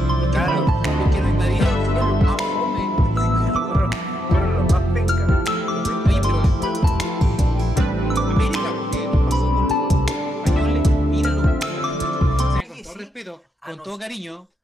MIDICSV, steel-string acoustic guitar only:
0, 0, Header, 1, 2, 480
1, 0, Start_track
1, 0, Tempo, 769231
1, 1010, Time_signature, 4, 2, 24, 8
1, 7864, End_track
2, 0, Start_track
2, 0, Title_t, "Steel-string acoustic guitar"
2, 0, Program_c, 0, 25
2, 0, Note_on_c, 0, 50, 78
2, 0, Note_on_c, 0, 53, 60
2, 0, Note_on_c, 0, 64, 54
2, 48, Note_on_c, 0, 60, 61
2, 282, Note_off_c, 0, 53, 0
2, 289, Note_on_c, 0, 53, 57
2, 527, Note_off_c, 0, 50, 0
2, 529, Note_on_c, 0, 50, 88
2, 581, Note_off_c, 0, 53, 0
2, 581, Note_off_c, 0, 60, 0
2, 581, Note_off_c, 0, 64, 0
2, 769, Note_on_c, 0, 60, 55
2, 1061, Note_off_c, 0, 60, 0
2, 1250, Note_on_c, 0, 59, 58
2, 1489, Note_on_c, 0, 53, 61
2, 1730, Note_on_c, 0, 64, 71
2, 1749, Note_off_c, 0, 50, 0
2, 1961, Note_off_c, 0, 59, 0
2, 1968, Note_on_c, 0, 59, 60
2, 2207, Note_off_c, 0, 53, 0
2, 2210, Note_on_c, 0, 53, 55
2, 2447, Note_off_c, 0, 64, 0
2, 2450, Note_on_c, 0, 64, 70
2, 2688, Note_off_c, 0, 53, 0
2, 2690, Note_on_c, 0, 53, 81
2, 2741, Note_off_c, 0, 59, 0
2, 2922, Note_off_c, 0, 53, 0
2, 2930, Note_on_c, 0, 53, 79
2, 2949, Note_off_c, 0, 64, 0
2, 3169, Note_on_c, 0, 64, 60
2, 3407, Note_on_c, 0, 57, 61
2, 3648, Note_on_c, 0, 67, 68
2, 3885, Note_off_c, 0, 64, 0
2, 3888, Note_on_c, 0, 62, 61
2, 4018, Note_off_c, 0, 62, 0
2, 4018, Note_on_c, 0, 64, 51
2, 4127, Note_off_c, 0, 57, 0
2, 4129, Note_on_c, 0, 57, 54
2, 4366, Note_off_c, 0, 67, 0
2, 4369, Note_on_c, 0, 65, 74
2, 4499, Note_off_c, 0, 65, 0
2, 4499, Note_on_c, 0, 67, 58
2, 4606, Note_off_c, 0, 64, 0
2, 4609, Note_on_c, 0, 62, 59
2, 4738, Note_off_c, 0, 62, 0
2, 4738, Note_on_c, 0, 64, 51
2, 4849, Note_on_c, 0, 45, 78
2, 4850, Note_off_c, 0, 53, 0
2, 4901, Note_off_c, 0, 64, 0
2, 4901, Note_off_c, 0, 67, 0
2, 5086, Note_off_c, 0, 57, 0
2, 5089, Note_on_c, 0, 60, 54
2, 5329, Note_on_c, 0, 55, 59
2, 5570, Note_on_c, 0, 62, 68
2, 5808, Note_off_c, 0, 60, 0
2, 5811, Note_on_c, 0, 60, 59
2, 6043, Note_off_c, 0, 55, 0
2, 6050, Note_on_c, 0, 55, 56
2, 6288, Note_off_c, 0, 62, 0
2, 6290, Note_on_c, 0, 62, 70
2, 6529, Note_on_c, 0, 50, 78
2, 6581, Note_off_c, 0, 45, 0
2, 6582, Note_off_c, 0, 55, 0
2, 6767, Note_off_c, 0, 50, 0
2, 6770, Note_on_c, 0, 50, 78
2, 6789, Note_off_c, 0, 60, 0
2, 7010, Note_on_c, 0, 60, 60
2, 7029, Note_off_c, 0, 62, 0
2, 7251, Note_on_c, 0, 53, 60
2, 7489, Note_on_c, 0, 64, 70
2, 7723, Note_off_c, 0, 60, 0
2, 7731, Note_on_c, 0, 60, 64
2, 7864, Note_off_c, 0, 50, 0
2, 7864, Note_off_c, 0, 53, 0
2, 7864, Note_off_c, 0, 60, 0
2, 7864, Note_off_c, 0, 64, 0
2, 7864, End_track
0, 0, End_of_file